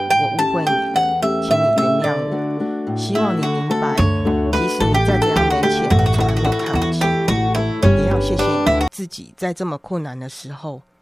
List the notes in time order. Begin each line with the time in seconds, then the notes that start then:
Already playing: G2
0.10 A2 G5
0.38 A3 C#4 G4 A5
0.67 A3 C#4 G4 G5
0.94 E2 F#5
1.22 A3 C#4 G4 E5
1.48 A2 E5
1.76 A3 C#4 G4 E5
2.04 D3 D5
2.31 A3 D4 F#4
2.60 A3 D4 F#4
2.87 A2
3.15 A3 D4 E4 F#4
3.42 D3 F#4
3.70 A3 D4 F#4 A4
3.98 D2 D3 C#5, darbuka dum
4.25 A3 D4 F#4, darbuka tek
4.53 A3 D4 F#4 B4, darbuka tek
4.80 A1 A3 A4, darbuka tek
4.94 G4
5.08 A3 D4 F#4, darbuka tek
5.22 A4, darbuka tek
5.36 D2 D3 G4, darbuka tek
5.50 F#4
5.63 A3 D4 F#4 G4, darbuka tek
5.90 A1 A3 F#4, darbuka dum
5.99 F#4
6.06 F#4
6.14 F#4
6.18 E4 F#4 A4 C#5, darbuka tek
6.28 F#4
6.37 F#4
6.45 E4 F#4 A4 C#5, darbuka tek
6.52 F#4
6.59 F#4
6.66 F#4
6.73 E2 E3 F#4, darbuka tek
6.82 F#4
7.01 E4 G4 A4 C#5, darbuka tek
7.15 darbuka tek
7.28 A1 A3 F#4, darbuka tek
7.55 E4 A4 C#5, darbuka tek
7.83 G1 G3 C#4, darbuka dum
8.11 D4 G4 B4, darbuka tek
8.38 D4 G4 B4
8.66 D2 D3 E4, darbuka tek
8.81 F#4